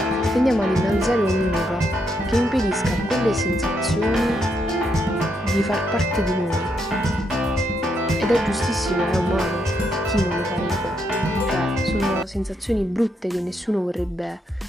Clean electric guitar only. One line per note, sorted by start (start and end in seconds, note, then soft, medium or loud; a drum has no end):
0.11 0.22 G4 medium
0.23 0.48 A4 medium
0.62 0.74 G4 medium
0.75 0.88 A4 medium
0.89 1.01 F4 medium
1.01 1.26 D5 medium
1.27 1.52 C5 medium
1.54 1.67 D5 medium
1.68 muted clean electric guitar stroke medium
1.80 1.93 C5 medium
1.93 2.06 B4 medium
2.07 2.19 A4 medium
2.20 2.32 G4 medium
2.34 2.58 A4 medium
2.60 2.72 G4 medium
2.72 2.84 A4 medium
2.85 2.98 B4 medium
2.99 3.11 G4 medium
3.12 3.36 D5 medium
3.38 3.62 C5 medium
3.64 3.76 D5 medium
3.77 3.89 E5 medium
3.89 muted clean electric guitar stroke medium
4.02 4.14 B4 medium
4.16 4.28 A4 medium
4.29 4.41 G4 medium
4.42 4.67 A4 medium
4.68 4.81 F4 medium
4.81 4.93 G4 medium
4.95 5.07 A4 medium
5.08 5.20 F4 medium
5.21 5.46 D5 medium
5.47 5.72 C5 medium
5.73 5.86 D5 medium
5.88 5.99 E5 medium
6.01 6.12 C5 medium
6.13 6.25 B4 medium
6.27 6.39 A4 medium
6.40 muted clean electric guitar stroke medium
6.53 6.77 A4 medium
6.79 6.91 G4 medium
6.92 7.04 A4 medium
7.05 7.17 B4 medium
7.19 muted clean electric guitar stroke medium
7.31 7.55 D5 medium
7.57 7.82 C5 medium
7.84 7.96 D5 medium
7.97 8.09 E5 medium
8.09 8.21 C5 medium
8.22 8.34 B4 medium
8.35 8.47 A4 medium
8.48 8.60 G4 medium
8.61 8.86 A4 medium
8.86 8.99 F4 medium
9.00 9.12 G4 medium
9.14 9.26 A4 medium
9.27 9.39 F4 medium
9.40 9.65 D5 medium
9.65 9.91 C5 medium
9.92 10.05 D5 medium
10.05 10.18 E5 medium
10.18 10.31 C5 medium
10.31 10.44 B4 medium
10.45 10.57 A4 medium
10.58 10.70 G4 medium
10.71 10.96 A4 medium
10.98 11.10 G4 medium
11.11 11.23 A4 medium
11.25 11.37 B4 medium
11.37 11.49 G4 medium
11.50 11.75 D5 medium
11.76 12.01 C5 medium
12.03 12.15 D5 medium
12.16 12.23 E5 medium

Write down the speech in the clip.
tendiamo ad innalzare un muro che impedisca a quelle sensazioni di far parte di noi. Ed è giustissimo, è umano, chi non lo farebbe? Cioè, sono sensazioni brutte che nessuno vorrebbe,